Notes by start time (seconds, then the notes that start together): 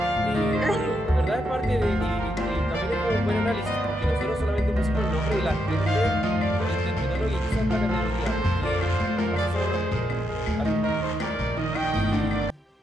Already playing: D2 F3 F4
0.00 D5 F5
0.16 A1, high conga
0.34 D#3 D#4 A#4 D5 D#5, high conga
0.53 A4 C5, high conga, claves
0.71 G3 F4 G4 A4, high conga
0.90 high conga
1.08 D2 F#3 F#4 A4, high conga
1.27 high conga, low conga, claves
1.45 F#3 F#4 A4, high conga
1.63 G1, high conga, claves
1.82 F3 F4 F5, high conga
2.00 F3 F4 A4 F5, high conga
2.19 G4 A#4, high conga
2.37 A#3 G4 A#4 C5 D5, high conga, claves
2.55 D2, high conga
2.73 F3 F4 A#4 D5 F5, high conga
2.92 F3 F4 A4 C5 F5, high conga, claves
3.10 G1 A#4 D5, high conga
3.28 F3 F4 G4 A#4 F5, high conga
3.47 G4 B4, high conga, claves
3.66 B3 B4 C5 D5 D#5, high conga
3.84 B4 D5, high conga
4.02 D2 B3 B4 D5, high conga
4.21 high conga, low conga, claves
4.39 D2 B3 B4 D5, high conga
4.58 C2, high conga, claves
4.76 D#3 D#4 D#5, high conga
4.95 D#3 D#4 A4 D#5, high conga, long guiro
5.13 G4 A#4, high conga
5.31 G3 G4 A#4 C5, high conga, short guiro, claves
5.50 G2, high conga, short guiro
5.68 D#3 D#4 A#4 D5 D#5, high conga, long guiro
5.86 D#3 D#4 C5 D5 F5, high conga, claves
6.05 F2, high conga, short guiro
6.23 F3 F4 C5 D#5 F5, high conga, short guiro
6.41 A4 D5, high conga, long guiro, claves
6.60 A3 A4 C5, high conga
6.78 high conga, short guiro
6.97 C2 A3 A4 C5, high conga, short guiro
7.15 high conga, low conga, long guiro, claves
7.33 A3 A4 C5, high conga
7.52 A#1, high conga, short guiro, claves
7.70 F3 F4 F5, high conga, short guiro
7.89 F3 F4 A4 F5, high conga, long guiro
8.08 G4 A#4, high conga
8.26 A#3 A4 C5, high conga, short guiro, claves
8.44 F2, high conga, short guiro
8.63 F3 F4 A#4 D5 F5, high conga, long guiro
8.81 F3 F4 A4 C5 F5, high conga, claves
9.00 F2, high conga, short guiro
9.18 F3 F4 G4 A#4 F5, high conga, short guiro
9.36 G#4 D5, high conga, long guiro, claves
9.55 G#3 G#4 C5, high conga
9.73 high conga, short guiro
9.92 A#1 G#3 G#4 A#4, high conga, short guiro
10.10 high conga, low conga, long guiro, claves
10.28 G#3 G#4 A#4, high conga
10.46 D#2, high conga, short guiro, claves
10.65 D#3 D#4 D#5, high conga, short guiro
10.83 D#3 D#4 G4 A#4 D#5, high conga, long guiro
11.02 A4 C5, high conga
11.20 G3 G4 A#4 D5, high conga, short guiro, claves
11.39 A#1, high conga, short guiro
11.57 D#3 D#4 A#4 D#5, high conga, long guiro
11.75 D#3 D#4 D#5 G5, high conga, claves
11.94 G1, high conga, short guiro
12.12 D3 D4 D5, high conga, short guiro
12.31 A#4 D5, high conga, long guiro, claves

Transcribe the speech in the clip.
Eh, pero de verdad es parte de. Y, y también es como un buen análisis, porque nosotros solamente pusimos el nombre y la gente interpretó lo que quiso esta categoría, porque así somos los reyes. Hazlo. Y